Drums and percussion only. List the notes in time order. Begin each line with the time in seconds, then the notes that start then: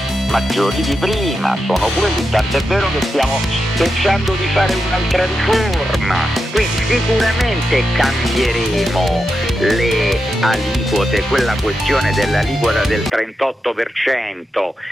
0.09 open hi-hat
0.29 open hi-hat
0.50 snare, open hi-hat
0.71 open hi-hat
0.82 snare
0.92 kick, open hi-hat
1.13 kick, open hi-hat
1.76 kick, crash
2.18 snare, crash
2.39 kick
2.50 snare
2.60 kick, crash
3.02 snare, crash
3.22 kick, crash
3.44 kick, crash
3.76 snare
3.85 snare, crash
4.28 kick, crash
4.69 snare, crash
5.11 kick, crash
5.53 snare, crash
5.74 kick
5.94 kick, crash
6.36 snare, crash
6.57 kick, crash
6.78 kick, crash
7.20 snare, crash
7.41 kick
7.62 crash
8.03 snare, crash
8.25 snare
8.35 snare
8.45 kick, crash
8.66 ride
8.77 snare
8.86 snare, ride
9.07 kick, ride
9.29 ride
9.49 kick, ride
9.70 snare, ride
9.91 ride
10.12 kick, ride
10.33 ride
10.54 snare, ride
10.74 kick, ride
10.86 snare
10.96 ride
11.17 kick, ride
11.38 snare, ride
11.59 kick, ride
11.80 ride
12.01 ride
12.12 snare
12.22 snare, ride
12.43 kick, ride
12.64 ride
12.85 kick, ride
13.06 snare, ride